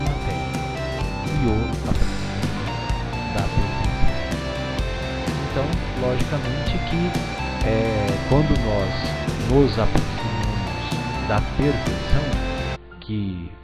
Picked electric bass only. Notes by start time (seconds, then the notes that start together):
0.07 C2
0.31 C2
0.54 C2
0.77 C2
1.01 G2
1.48 C2
1.72 C2
1.95 G1
2.19 G1
2.42 G1
2.65 A#1
2.89 A#1
3.12 A#1
3.37 A#1
3.59 C2
3.85 C2
4.08 C2
4.31 C2
4.55 C2
4.79 F1
5.01 C2
5.25 D2
5.49 F1
5.73 G1
5.96 G1
6.20 G1
6.44 A#1
6.67 A#1
6.91 A#1
7.14 A#1
7.38 C2
7.61 C2
7.85 C2
8.08 C2
8.32 G2
8.56 F1
8.79 C2
9.03 D2
9.27 F1
9.50 G1
9.73 G1
9.97 G1
10.21 A#1
10.44 A#1
10.68 A#1
10.91 B1
11.14 C2
11.38 C2
11.63 C2
11.86 C2
12.10 C2
12.33 F1
12.58 C2